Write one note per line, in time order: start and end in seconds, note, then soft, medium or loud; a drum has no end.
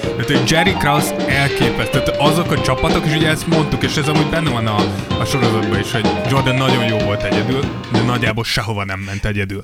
0.03 0.23 A#1 medium
0.03 0.64 A#2 medium
0.03 0.35 A#4 loud
0.03 kick loud
0.03 ride medium
0.23 muted upright bass stroke medium
0.23 ride medium
0.34 0.53 D2 medium
0.34 0.54 D3 medium
0.34 0.54 A#3 loud
0.34 0.54 D4 loud
0.34 0.53 F4 loud
0.34 snare loud
0.34 ride medium
0.54 0.67 D4 soft
0.54 0.66 F4 medium
0.54 0.66 G#5 loud
0.54 muted upright bass stroke soft
0.54 ride medium
0.66 1.27 F2 loud
0.66 0.85 F2 medium
0.66 0.76 F5 loud
0.66 kick loud
0.66 snare medium
0.76 0.86 A#5 medium
0.86 0.98 G#5 loud
0.86 muted upright bass stroke medium
0.96 1.17 E2 medium
0.96 1.17 D3 medium
0.96 1.17 A#3 medium
0.96 1.17 D4 medium
0.96 1.16 F4 loud
0.96 1.07 F5 loud
0.96 snare medium
1.07 1.28 D5 medium
1.17 1.30 D4 soft
1.17 1.29 F4 medium
1.17 muted upright bass stroke soft
1.17 snare medium
1.29 1.49 D#2 medium
1.29 1.60 D#3 medium
1.29 kick loud
1.29 crash loud
1.49 1.61 G4 loud
1.49 muted upright bass stroke medium
1.49 ride medium
1.61 1.81 D2 medium
1.61 1.81 D#3 medium
1.61 1.81 A#3 medium
1.61 1.82 D#4 loud
1.61 1.81 G4 loud
1.61 1.81 A#4 medium
1.61 snare loud
1.61 ride medium
1.82 1.94 D#4 soft
1.82 1.93 G4 medium
1.82 1.93 C5 medium
1.82 muted upright bass stroke medium
1.82 ride medium
1.93 2.12 C2 loud
1.93 2.54 A#2 medium
1.93 2.55 D5 loud
1.93 kick loud
1.93 ride medium
2.13 muted upright bass stroke medium
2.13 ride medium
2.24 2.45 A#1 medium
2.24 2.44 D#3 medium
2.24 2.44 A#3 medium
2.24 2.44 D#4 loud
2.24 2.42 G4 medium
2.24 snare loud
2.24 ride medium
2.44 2.57 D#4 medium
2.44 2.56 G4 medium
2.44 muted upright bass stroke medium
2.44 kick medium
2.44 ride medium
2.56 2.76 F1 medium
2.56 3.18 F2 medium
2.56 2.76 C5 medium
2.56 kick loud
2.56 ride medium
2.76 2.89 G4 medium
2.76 muted upright bass stroke medium
2.76 ride medium
2.87 3.07 G1 medium
2.87 3.07 D#3 medium
2.87 3.08 A3 loud
2.87 3.07 C4 loud
2.87 3.08 F4 loud
2.87 3.06 F4 loud
2.87 snare loud
2.87 ride medium
3.07 3.20 C4 medium
3.07 3.19 F4 medium
3.07 3.20 F4 loud
3.07 muted upright bass stroke soft
3.07 ride medium
3.20 3.40 A1 loud
3.20 3.81 C3 medium
3.20 kick loud
3.20 ride medium
3.41 muted upright bass stroke medium
3.41 ride medium
3.51 3.72 C2 medium
3.51 3.70 D#3 medium
3.51 3.71 A3 loud
3.51 3.71 C4 loud
3.51 3.69 F4 loud
3.51 snare loud
3.51 ride medium
3.70 3.83 C4 soft
3.70 3.82 F4 medium
3.70 muted upright bass stroke medium
3.70 kick medium
3.70 ride medium
3.83 4.03 A#1 medium
3.83 4.44 A#2 medium
3.83 kick loud
3.83 ride medium
4.04 4.16 G4 loud
4.04 muted upright bass stroke medium
4.04 ride medium
4.14 4.35 D2 medium
4.14 4.34 D3 medium
4.14 4.34 A#3 loud
4.14 4.34 D4 loud
4.14 4.33 F4 loud
4.14 4.35 A#4 loud
4.14 snare loud
4.14 ride medium
4.34 4.47 D4 soft
4.34 4.46 F4 medium
4.34 4.46 C5 medium
4.34 muted upright bass stroke medium
4.34 ride medium
4.46 4.65 F2 medium
4.46 4.77 A2 medium
4.46 5.08 D5 loud
4.46 kick loud
4.46 ride medium
4.67 muted upright bass stroke soft
4.67 ride medium
4.78 5.09 G2 medium
4.78 4.98 G2 loud
4.78 snare loud
4.78 ride medium
4.99 muted upright bass stroke medium
4.99 kick medium
4.99 ride medium
5.09 5.71 F2 medium
5.09 5.29 F2 medium
5.09 5.30 C5 medium
5.09 kick loud
5.09 ride medium
5.30 5.42 G4 loud
5.30 muted upright bass stroke medium
5.30 ride medium
5.41 5.60 G2 medium
5.41 5.60 D#3 medium
5.41 5.61 A3 loud
5.41 5.61 C4 loud
5.41 5.60 F4 loud
5.41 5.60 F4 medium
5.41 snare loud
5.41 ride medium
5.61 5.74 C4 soft
5.61 5.73 F4 medium
5.61 5.73 F4 loud
5.61 muted upright bass stroke soft
5.61 ride medium
5.73 5.93 A2 medium
5.73 6.34 C3 medium
5.73 kick loud
5.73 ride medium
5.93 6.04 F5 loud
5.93 muted upright bass stroke medium
5.93 ride medium
6.03 6.24 F2 medium
6.03 6.23 D#3 medium
6.03 6.24 A3 medium
6.03 6.24 C4 loud
6.03 6.22 F4 loud
6.03 6.15 G#5 medium
6.03 snare loud
6.03 ride medium
6.15 6.26 D#5 medium
6.24 6.36 C4 medium
6.24 6.35 F4 medium
6.24 6.35 F5 medium
6.24 muted upright bass stroke medium
6.24 kick medium
6.24 ride medium
6.35 6.66 D#3 medium
6.35 6.46 A#5 loud
6.35 kick loud
6.35 ride medium
6.47 6.57 D#5 loud
6.55 6.68 F5 medium
6.55 muted upright bass stroke soft
6.55 ride medium
6.67 6.86 A#1 loud
6.67 6.87 D#3 medium
6.67 6.87 A#3 loud
6.67 6.88 D#4 loud
6.67 6.87 G4 loud
6.67 6.79 A#5 medium
6.67 snare loud
6.67 ride medium
6.79 6.88 D#5 medium
6.88 7.00 D#4 soft
6.88 6.99 G4 medium
6.88 7.51 D#5 loud
6.88 muted upright bass stroke soft
6.88 ride medium
7.00 7.19 G1 medium
7.00 7.61 A#2 loud
7.00 kick loud
7.00 ride medium
7.20 muted upright bass stroke medium
7.20 ride medium
7.30 7.51 A1 loud
7.30 7.50 D#3 medium
7.30 7.50 A#3 medium
7.30 7.51 D#4 loud
7.30 7.49 G4 medium
7.30 snare loud
7.30 ride medium
7.50 7.63 D#4 medium
7.50 7.62 G4 medium
7.50 muted upright bass stroke medium
7.50 kick medium
7.50 ride medium
7.62 7.81 A#1 medium
7.62 8.24 A#2 medium
7.62 kick loud
7.62 ride medium
7.82 muted upright bass stroke medium
7.82 ride medium
7.94 8.13 C2 medium
7.94 8.14 D3 medium
7.94 8.14 A#3 loud
7.94 8.14 D4 loud
7.94 8.13 F4 loud
7.94 snare loud
7.94 ride medium
8.14 8.27 D4 medium
8.14 8.26 F4 medium
8.14 muted upright bass stroke medium
8.14 ride medium
8.26 8.31 D2 loud
8.26 8.31 A2 medium
8.26 kick loud
8.26 ride medium